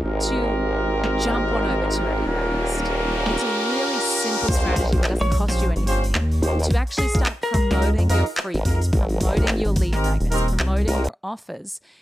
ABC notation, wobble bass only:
X:1
M:4/4
L:1/16
Q:"Swing 16ths" 1/4=108
K:Bbdor
V:1 name="Wobble bass" clef=bass
A,,,16 | E,,,8 z8 | B,,,2 B,,,3 z8 z E,,2 | z12 z A,,, z2 |
A,,,2 A,,,3 z8 z C,,2 |]